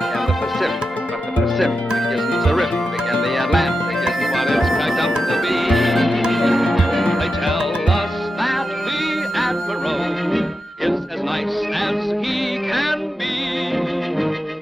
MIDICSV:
0, 0, Header, 1, 4, 480
1, 0, Start_track
1, 0, Tempo, 542495
1, 1205, Time_signature, 4, 2, 24, 8
1, 11769, End_track
2, 0, Start_track
2, 0, Title_t, "Flute"
2, 0, Program_c, 0, 73
2, 0, Note_on_c, 0, 89, 96
2, 130, Note_on_c, 0, 87, 85
2, 143, Note_off_c, 0, 89, 0
2, 234, Note_on_c, 0, 84, 92
2, 248, Note_off_c, 0, 87, 0
2, 960, Note_off_c, 0, 84, 0
2, 1683, Note_on_c, 0, 91, 98
2, 1907, Note_off_c, 0, 91, 0
2, 1922, Note_on_c, 0, 89, 89
2, 2164, Note_on_c, 0, 86, 97
2, 2177, Note_off_c, 0, 89, 0
2, 2395, Note_off_c, 0, 86, 0
2, 2400, Note_on_c, 0, 86, 85
2, 2650, Note_on_c, 0, 89, 97
2, 2664, Note_off_c, 0, 86, 0
2, 2887, Note_on_c, 0, 86, 85
2, 2901, Note_off_c, 0, 89, 0
2, 3119, Note_off_c, 0, 86, 0
2, 3124, Note_on_c, 0, 89, 90
2, 3234, Note_off_c, 0, 89, 0
2, 3240, Note_on_c, 0, 89, 90
2, 3468, Note_off_c, 0, 89, 0
2, 3485, Note_on_c, 0, 91, 100
2, 3592, Note_on_c, 0, 93, 109
2, 3606, Note_off_c, 0, 91, 0
2, 3839, Note_on_c, 0, 91, 102
2, 3852, Note_off_c, 0, 93, 0
2, 4075, Note_on_c, 0, 93, 115
2, 4088, Note_off_c, 0, 91, 0
2, 4314, Note_off_c, 0, 93, 0
2, 4319, Note_on_c, 0, 93, 97
2, 4557, Note_on_c, 0, 91, 106
2, 4570, Note_off_c, 0, 93, 0
2, 4804, Note_on_c, 0, 89, 93
2, 4817, Note_off_c, 0, 91, 0
2, 5038, Note_off_c, 0, 89, 0
2, 5043, Note_on_c, 0, 93, 105
2, 5267, Note_off_c, 0, 93, 0
2, 5272, Note_on_c, 0, 91, 81
2, 5327, Note_off_c, 0, 91, 0
2, 5527, Note_on_c, 0, 89, 91
2, 5972, Note_off_c, 0, 89, 0
2, 6011, Note_on_c, 0, 89, 85
2, 6692, Note_off_c, 0, 89, 0
2, 6960, Note_on_c, 0, 89, 89
2, 9792, Note_off_c, 0, 89, 0
2, 11769, End_track
3, 0, Start_track
3, 0, Title_t, "Kora"
3, 0, Program_c, 1, 46
3, 0, Note_on_c, 1, 53, 85
3, 0, Note_on_c, 1, 67, 69
3, 0, Note_on_c, 1, 69, 66
3, 0, Note_on_c, 1, 72, 68
3, 0, Note_on_c, 1, 74, 58
3, 0, Note_on_c, 1, 77, 61
3, 4, Note_on_c, 1, 65, 69
3, 129, Note_on_c, 1, 60, 80
3, 176, Note_off_c, 1, 67, 0
3, 243, Note_off_c, 1, 72, 0
3, 247, Note_on_c, 1, 72, 74
3, 288, Note_off_c, 1, 77, 0
3, 364, Note_off_c, 1, 69, 0
3, 368, Note_on_c, 1, 69, 67
3, 479, Note_off_c, 1, 60, 0
3, 483, Note_on_c, 1, 60, 81
3, 602, Note_off_c, 1, 74, 0
3, 606, Note_on_c, 1, 74, 64
3, 716, Note_off_c, 1, 69, 0
3, 719, Note_on_c, 1, 69, 68
3, 850, Note_off_c, 1, 69, 0
3, 854, Note_on_c, 1, 69, 80
3, 963, Note_on_c, 1, 70, 68
3, 1088, Note_on_c, 1, 77, 66
3, 1205, Note_on_c, 1, 46, 79
3, 1249, Note_off_c, 1, 53, 0
3, 1258, Note_off_c, 1, 69, 0
3, 1298, Note_off_c, 1, 72, 0
3, 1327, Note_on_c, 1, 81, 62
3, 1343, Note_off_c, 1, 65, 0
3, 1381, Note_off_c, 1, 70, 0
3, 1441, Note_off_c, 1, 77, 0
3, 1445, Note_on_c, 1, 77, 68
3, 1575, Note_on_c, 1, 79, 60
3, 1586, Note_off_c, 1, 74, 0
3, 1684, Note_on_c, 1, 58, 71
3, 1737, Note_off_c, 1, 81, 0
3, 1807, Note_on_c, 1, 74, 65
3, 1926, Note_on_c, 1, 70, 69
3, 2049, Note_on_c, 1, 53, 83
3, 2075, Note_off_c, 1, 60, 0
3, 2157, Note_off_c, 1, 77, 0
3, 2161, Note_on_c, 1, 77, 72
3, 2287, Note_off_c, 1, 74, 0
3, 2291, Note_on_c, 1, 74, 65
3, 2393, Note_off_c, 1, 53, 0
3, 2399, Note_off_c, 1, 79, 0
3, 2403, Note_on_c, 1, 53, 82
3, 2534, Note_on_c, 1, 79, 62
3, 2641, Note_off_c, 1, 74, 0
3, 2644, Note_on_c, 1, 74, 62
3, 2773, Note_on_c, 1, 62, 83
3, 2773, Note_on_c, 1, 72, 69
3, 2880, Note_on_c, 1, 75, 64
3, 3009, Note_on_c, 1, 81, 61
3, 3044, Note_off_c, 1, 77, 0
3, 3062, Note_off_c, 1, 58, 0
3, 3062, Note_off_c, 1, 70, 0
3, 3108, Note_off_c, 1, 53, 0
3, 3119, Note_on_c, 1, 53, 88
3, 3169, Note_off_c, 1, 46, 0
3, 3252, Note_on_c, 1, 77, 64
3, 3358, Note_off_c, 1, 79, 0
3, 3360, Note_off_c, 1, 72, 0
3, 3363, Note_on_c, 1, 72, 69
3, 3483, Note_off_c, 1, 74, 0
3, 3486, Note_on_c, 1, 74, 56
3, 3539, Note_off_c, 1, 75, 0
3, 3604, Note_on_c, 1, 65, 78
3, 3727, Note_on_c, 1, 69, 68
3, 3778, Note_off_c, 1, 81, 0
3, 3838, Note_off_c, 1, 65, 0
3, 3841, Note_on_c, 1, 65, 72
3, 3968, Note_on_c, 1, 60, 92
3, 4074, Note_off_c, 1, 72, 0
3, 4077, Note_on_c, 1, 72, 77
3, 4135, Note_off_c, 1, 77, 0
3, 4200, Note_off_c, 1, 69, 0
3, 4204, Note_on_c, 1, 69, 70
3, 4259, Note_off_c, 1, 62, 0
3, 4313, Note_off_c, 1, 60, 0
3, 4317, Note_on_c, 1, 60, 78
3, 4443, Note_off_c, 1, 74, 0
3, 4447, Note_on_c, 1, 74, 71
3, 4555, Note_off_c, 1, 69, 0
3, 4559, Note_on_c, 1, 69, 65
3, 4682, Note_off_c, 1, 69, 0
3, 4686, Note_on_c, 1, 67, 66
3, 4686, Note_on_c, 1, 69, 71
3, 4927, Note_on_c, 1, 77, 61
3, 5037, Note_on_c, 1, 46, 88
3, 5088, Note_off_c, 1, 53, 0
3, 5090, Note_off_c, 1, 69, 0
3, 5128, Note_off_c, 1, 72, 0
3, 5170, Note_on_c, 1, 81, 63
3, 5180, Note_off_c, 1, 65, 0
3, 5278, Note_off_c, 1, 77, 0
3, 5281, Note_on_c, 1, 77, 68
3, 5410, Note_on_c, 1, 79, 66
3, 5427, Note_off_c, 1, 74, 0
3, 5522, Note_on_c, 1, 58, 87
3, 5575, Note_off_c, 1, 81, 0
3, 5651, Note_on_c, 1, 74, 70
3, 5766, Note_on_c, 1, 70, 71
3, 5892, Note_on_c, 1, 53, 78
3, 5909, Note_off_c, 1, 60, 0
3, 5935, Note_off_c, 1, 67, 0
3, 6002, Note_off_c, 1, 77, 0
3, 6006, Note_on_c, 1, 77, 83
3, 6127, Note_off_c, 1, 74, 0
3, 6130, Note_on_c, 1, 74, 68
3, 6233, Note_off_c, 1, 53, 0
3, 6234, Note_off_c, 1, 79, 0
3, 6244, Note_on_c, 1, 53, 80
3, 6363, Note_on_c, 1, 79, 61
3, 6478, Note_off_c, 1, 74, 0
3, 6482, Note_on_c, 1, 74, 60
3, 6606, Note_on_c, 1, 62, 72
3, 6606, Note_on_c, 1, 72, 65
3, 6722, Note_on_c, 1, 75, 64
3, 6846, Note_on_c, 1, 81, 66
3, 6889, Note_off_c, 1, 77, 0
3, 6899, Note_off_c, 1, 58, 0
3, 6899, Note_off_c, 1, 70, 0
3, 6949, Note_off_c, 1, 53, 0
3, 6960, Note_on_c, 1, 53, 69
3, 6994, Note_on_c, 1, 65, 80
3, 7008, Note_off_c, 1, 46, 0
3, 7032, Note_on_c, 1, 77, 80
3, 7188, Note_off_c, 1, 79, 0
3, 7462, Note_off_c, 1, 74, 0
3, 7616, Note_off_c, 1, 81, 0
3, 7657, Note_off_c, 1, 72, 0
3, 7669, Note_off_c, 1, 75, 0
3, 8092, Note_off_c, 1, 62, 0
3, 9827, Note_off_c, 1, 53, 0
3, 9860, Note_off_c, 1, 65, 0
3, 9899, Note_off_c, 1, 77, 0
3, 11769, End_track
4, 0, Start_track
4, 0, Title_t, "Calabash"
4, 248, Note_on_c, 9, 36, 76
4, 337, Note_off_c, 9, 36, 0
4, 615, Note_on_c, 9, 38, 20
4, 704, Note_off_c, 9, 38, 0
4, 726, Note_on_c, 9, 38, 62
4, 815, Note_off_c, 9, 38, 0
4, 961, Note_on_c, 9, 38, 23
4, 1050, Note_off_c, 9, 38, 0
4, 1210, Note_on_c, 9, 36, 71
4, 1298, Note_off_c, 9, 36, 0
4, 1687, Note_on_c, 9, 38, 59
4, 1775, Note_off_c, 9, 38, 0
4, 2168, Note_on_c, 9, 36, 69
4, 2257, Note_off_c, 9, 36, 0
4, 2530, Note_on_c, 9, 38, 21
4, 2619, Note_off_c, 9, 38, 0
4, 2644, Note_on_c, 9, 38, 64
4, 2733, Note_off_c, 9, 38, 0
4, 2886, Note_on_c, 9, 38, 22
4, 2974, Note_off_c, 9, 38, 0
4, 3119, Note_on_c, 9, 36, 63
4, 3208, Note_off_c, 9, 36, 0
4, 3600, Note_on_c, 9, 38, 62
4, 3689, Note_off_c, 9, 38, 0
4, 4089, Note_on_c, 9, 36, 63
4, 4178, Note_off_c, 9, 36, 0
4, 4455, Note_on_c, 9, 38, 19
4, 4544, Note_off_c, 9, 38, 0
4, 4566, Note_on_c, 9, 38, 65
4, 4654, Note_off_c, 9, 38, 0
4, 4809, Note_on_c, 9, 38, 19
4, 4898, Note_off_c, 9, 38, 0
4, 5045, Note_on_c, 9, 36, 64
4, 5133, Note_off_c, 9, 36, 0
4, 5414, Note_on_c, 9, 38, 18
4, 5502, Note_off_c, 9, 38, 0
4, 5525, Note_on_c, 9, 38, 68
4, 5614, Note_off_c, 9, 38, 0
4, 5767, Note_on_c, 9, 38, 18
4, 5855, Note_off_c, 9, 38, 0
4, 6004, Note_on_c, 9, 36, 67
4, 6093, Note_off_c, 9, 36, 0
4, 6134, Note_on_c, 9, 38, 16
4, 6222, Note_off_c, 9, 38, 0
4, 6247, Note_on_c, 9, 38, 20
4, 6336, Note_off_c, 9, 38, 0
4, 6371, Note_on_c, 9, 36, 35
4, 6459, Note_off_c, 9, 36, 0
4, 6491, Note_on_c, 9, 36, 39
4, 6580, Note_off_c, 9, 36, 0
4, 6617, Note_on_c, 9, 36, 45
4, 6706, Note_off_c, 9, 36, 0
4, 6730, Note_on_c, 9, 38, 55
4, 6818, Note_off_c, 9, 38, 0
4, 6860, Note_on_c, 9, 38, 59
4, 6948, Note_off_c, 9, 38, 0
4, 6968, Note_on_c, 9, 36, 88
4, 7056, Note_off_c, 9, 36, 0
4, 11769, End_track
0, 0, End_of_file